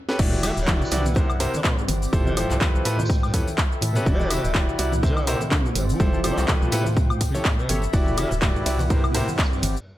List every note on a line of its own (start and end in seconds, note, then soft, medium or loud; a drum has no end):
0.09 0.17 C#4 medium
0.09 0.17 G4 medium
0.09 0.17 A4 medium
0.09 0.17 B4 medium
0.09 snare medium
0.19 0.51 E1 medium
0.19 0.41 E3 medium
0.19 0.41 E4 medium
0.19 1.56 E4 medium
0.19 0.41 F#4 medium
0.19 0.41 G4 medium
0.19 kick loud
0.19 crash loud
0.19 tambourine soft
0.19 shaker medium
0.33 high conga loud
0.33 shaker soft
0.43 0.55 E3 medium
0.43 0.55 E4 medium
0.43 0.55 F#4 medium
0.43 0.55 G4 medium
0.43 0.55 E5 medium
0.43 1.56 F#5 medium
0.43 open hi-hat loud
0.43 tambourine loud
0.43 high woodblock medium
0.57 0.83 D1 medium
0.57 tambourine medium
0.57 shaker medium
0.67 0.89 E3 medium
0.67 0.89 E4 medium
0.67 0.89 F#4 medium
0.67 0.89 G4 medium
0.67 0.89 D5 medium
0.67 kick loud
0.67 clap loud
0.67 tambourine soft
0.67 high conga medium
0.67 shaker medium
0.81 0.89 B1 loud
0.81 shaker soft
0.91 1.48 C2 medium
0.91 1.04 C3 medium
0.91 1.04 E4 medium
0.91 1.04 F#4 medium
0.91 1.04 G4 medium
0.91 1.04 D5 loud
0.91 open hi-hat loud
0.91 tambourine medium
1.05 tambourine soft
1.05 high conga medium
1.05 shaker medium
1.15 1.28 C3 medium
1.15 2.53 C4 medium
1.15 1.28 E4 medium
1.15 1.28 G4 medium
1.15 1.28 A#4 medium
1.15 1.28 C5 medium
1.15 kick loud
1.15 tambourine soft
1.15 shaker medium
1.30 high woodblock medium
1.30 shaker soft
1.40 1.52 C3 medium
1.40 1.52 E4 medium
1.40 1.52 G4 medium
1.40 1.52 A#4 medium
1.40 1.52 C5 loud
1.40 open hi-hat loud
1.40 tambourine loud
1.50 2.53 G4 medium
1.50 tambourine soft
1.50 high conga medium
1.50 shaker medium
1.60 2.53 D5 medium
1.60 clap loud
1.60 tambourine soft
1.64 kick loud
1.64 shaker medium
1.78 shaker soft
1.88 2.07 G1 loud
1.88 open hi-hat loud
1.88 tambourine medium
1.88 high conga loud
2.02 tambourine medium
2.02 shaker medium
2.13 2.45 F1 loud
2.13 2.30 F3 loud
2.13 2.30 E4 loud
2.13 3.10 F4 medium
2.13 2.30 G4 medium
2.13 2.30 A4 medium
2.13 2.30 C5 loud
2.13 kick loud
2.13 tambourine soft
2.13 shaker medium
2.27 3.10 C5 medium
2.27 high conga medium
2.27 shaker soft
2.37 2.55 F3 medium
2.37 2.54 E4 medium
2.37 2.55 G4 medium
2.37 2.55 A4 medium
2.37 2.55 C5 loud
2.37 open hi-hat loud
2.37 tambourine loud
2.37 high woodblock medium
2.50 2.59 C2 medium
2.50 3.49 G5 medium
2.50 clap soft
2.50 tambourine medium
2.50 shaker medium
2.61 2.83 F3 medium
2.61 2.83 E4 medium
2.61 2.83 G4 medium
2.61 2.83 A4 medium
2.61 2.83 B4 medium
2.61 kick loud
2.61 clap loud
2.61 tambourine soft
2.61 high conga medium
2.61 shaker medium
2.75 2.83 C2 loud
2.75 shaker soft
2.85 3.42 A2 medium
2.85 2.97 A3 medium
2.85 2.97 E4 medium
2.85 2.97 G4 medium
2.85 2.97 A4 medium
2.85 2.97 B4 loud
2.85 open hi-hat loud
2.85 tambourine loud
2.99 tambourine soft
2.99 high conga medium
2.99 shaker medium
3.09 4.46 A4 medium
3.09 kick loud
3.09 tambourine soft
3.09 shaker medium
3.23 4.46 E5 medium
3.23 high woodblock medium
3.23 shaker soft
3.34 3.45 A2 medium
3.34 3.45 C#4 medium
3.34 3.45 G4 medium
3.34 3.45 A4 medium
3.34 3.45 B4 medium
3.34 kick medium
3.34 open hi-hat loud
3.34 tambourine medium
3.47 tambourine medium
3.47 high conga medium
3.47 shaker medium
3.54 4.46 B5 medium
3.58 kick loud
3.58 clap loud
3.58 tambourine soft
3.58 shaker medium
3.72 shaker soft
3.81 4.01 A2 loud
3.81 open hi-hat loud
3.81 tambourine loud
3.81 high conga medium
3.95 4.04 C#4 medium
3.95 4.04 G4 medium
3.95 4.04 A4 medium
3.95 4.04 B4 medium
3.95 tambourine medium
3.95 shaker medium
4.06 4.38 E1 medium
4.06 4.28 E3 medium
4.06 4.28 E4 medium
4.06 5.43 E4 medium
4.06 4.28 F#4 medium
4.06 4.28 G4 medium
4.06 4.28 D5 loud
4.06 kick loud
4.06 tambourine soft
4.06 shaker medium
4.20 high conga medium
4.20 shaker soft
4.30 4.42 E3 medium
4.30 4.42 E4 medium
4.30 4.42 F#4 medium
4.30 4.42 G4 medium
4.30 4.42 E5 medium
4.30 open hi-hat loud
4.30 tambourine loud
4.30 high woodblock medium
4.44 4.70 D1 medium
4.44 tambourine medium
4.44 shaker medium
4.51 5.43 F#5 medium
4.51 tambourine soft
4.55 4.76 E3 medium
4.55 4.76 E4 medium
4.55 4.76 F#4 medium
4.55 4.76 G4 medium
4.55 4.76 D5 medium
4.55 kick loud
4.55 clap loud
4.55 high conga medium
4.55 shaker medium
4.68 4.76 B1 loud
4.68 shaker soft
4.79 5.35 C2 medium
4.79 4.91 C3 medium
4.79 4.91 E4 medium
4.79 4.91 F#4 medium
4.79 4.91 G4 medium
4.79 4.91 D5 medium
4.79 open hi-hat loud
4.79 tambourine loud
4.92 tambourine soft
4.92 high conga medium
4.92 shaker medium
5.03 5.15 C3 medium
5.03 6.40 C4 medium
5.03 5.15 E4 medium
5.03 5.15 G4 medium
5.03 5.15 A#4 medium
5.03 5.15 C5 medium
5.03 kick loud
5.03 tambourine soft
5.03 shaker medium
5.17 high woodblock medium
5.17 shaker soft
5.27 5.39 C3 loud
5.27 5.39 E4 medium
5.27 5.39 G4 medium
5.27 5.39 A#4 medium
5.27 5.39 C5 loud
5.27 open hi-hat loud
5.27 tambourine loud
5.41 6.40 G4 medium
5.41 tambourine medium
5.41 high conga medium
5.41 shaker medium
5.47 6.40 D5 medium
5.47 tambourine soft
5.51 kick loud
5.51 clap loud
5.51 shaker medium
5.66 shaker soft
5.75 5.94 G1 loud
5.75 open hi-hat loud
5.75 tambourine loud
5.75 high conga medium
5.89 tambourine medium
5.89 shaker medium
6.00 6.32 F1 loud
6.00 6.17 F3 loud
6.00 6.17 E4 medium
6.00 6.97 F4 medium
6.00 6.17 G4 medium
6.00 6.17 A4 loud
6.00 6.17 C5 loud
6.00 kick loud
6.00 tambourine soft
6.00 shaker medium
6.13 high conga medium
6.13 shaker soft
6.24 6.42 F3 medium
6.24 6.42 E4 medium
6.24 6.42 G4 medium
6.24 6.42 A4 medium
6.24 6.42 C5 loud
6.24 open hi-hat loud
6.24 tambourine loud
6.24 high woodblock medium
6.38 6.46 C2 medium
6.38 clap soft
6.38 tambourine medium
6.38 shaker medium
6.44 7.36 G5 medium
6.48 6.70 F3 medium
6.48 6.70 E4 medium
6.48 6.70 G4 medium
6.48 6.70 A4 medium
6.48 6.70 B4 medium
6.48 kick loud
6.48 clap loud
6.48 tambourine soft
6.48 high conga medium
6.48 shaker medium
6.62 6.70 C2 loud
6.62 shaker soft
6.72 7.29 A2 loud
6.72 6.84 A3 medium
6.72 6.84 E4 medium
6.72 6.84 G4 medium
6.72 6.84 A4 medium
6.72 6.84 B4 loud
6.72 open hi-hat loud
6.72 tambourine loud
6.86 tambourine soft
6.86 high conga medium
6.86 shaker medium
6.96 8.33 A4 medium
6.96 kick loud
6.96 tambourine soft
6.96 shaker medium
7.10 high woodblock medium
7.10 shaker soft
7.21 8.33 E5 medium
7.21 kick medium
7.21 open hi-hat loud
7.21 tambourine loud
7.34 7.43 A2 medium
7.34 7.43 C#4 medium
7.34 7.43 G4 medium
7.34 7.43 A4 medium
7.34 7.43 C#5 medium
7.34 tambourine medium
7.34 high conga medium
7.34 shaker medium
7.41 8.33 B5 medium
7.45 kick loud
7.45 clap loud
7.45 shaker medium
7.59 shaker soft
7.69 7.88 G1 medium
7.69 7.81 C#4 medium
7.69 7.81 G4 medium
7.69 7.81 A4 medium
7.69 7.81 C#5 medium
7.69 open hi-hat loud
7.69 tambourine medium
7.69 high conga loud
7.82 tambourine medium
7.82 shaker medium
7.93 8.26 E1 loud
7.93 8.15 E3 medium
7.93 8.15 E4 medium
7.93 9.30 E4 medium
7.93 8.15 F#4 medium
7.93 8.15 G4 medium
7.93 8.15 D5 loud
7.93 kick loud
7.93 ride medium
7.93 tambourine soft
7.93 shaker medium
8.06 high conga medium
8.06 shaker soft
8.17 8.29 E3 medium
8.17 8.29 E4 medium
8.17 8.29 F#4 medium
8.17 8.29 G4 medium
8.17 8.29 E5 medium
8.17 open hi-hat loud
8.17 ride medium
8.17 tambourine medium
8.17 high woodblock medium
8.31 8.57 D1 medium
8.31 tambourine soft
8.31 shaker medium
8.37 9.30 F#5 medium
8.42 8.64 E3 medium
8.42 8.64 E4 medium
8.42 8.64 F#4 medium
8.42 8.64 G4 medium
8.42 8.64 D5 medium
8.42 kick loud
8.42 clap loud
8.42 ride medium
8.42 tambourine soft
8.42 high conga medium
8.42 shaker medium
8.55 8.63 B1 loud
8.55 shaker soft
8.66 9.22 C2 medium
8.66 8.78 C3 medium
8.66 8.78 E4 medium
8.66 8.78 F#4 medium
8.66 8.78 G4 medium
8.66 8.78 D5 medium
8.66 open hi-hat loud
8.66 ride medium
8.66 tambourine medium
8.79 tambourine medium
8.79 high conga medium
8.79 shaker medium
8.90 9.02 C3 medium
8.90 9.81 C4 medium
8.90 9.02 E4 medium
8.90 9.02 G4 medium
8.90 9.02 A#4 medium
8.90 9.02 C5 medium
8.90 kick loud
8.90 ride medium
8.90 tambourine soft
8.90 shaker medium
9.04 high woodblock medium
9.04 shaker soft
9.14 9.26 C3 loud
9.14 9.26 E4 medium
9.14 9.26 G4 medium
9.14 9.26 A#4 medium
9.14 9.26 C5 loud
9.14 open hi-hat loud
9.14 ride medium
9.14 tambourine loud
9.28 9.81 G4 medium
9.28 tambourine soft
9.28 high conga medium
9.28 shaker medium
9.35 9.81 D5 medium
9.35 tambourine soft
9.39 kick loud
9.39 clap loud
9.39 ride medium
9.39 shaker medium
9.53 shaker soft
9.62 9.81 G1 loud
9.62 open hi-hat loud
9.62 ride medium
9.62 tambourine medium
9.62 high conga medium
9.77 tambourine medium
9.77 shaker medium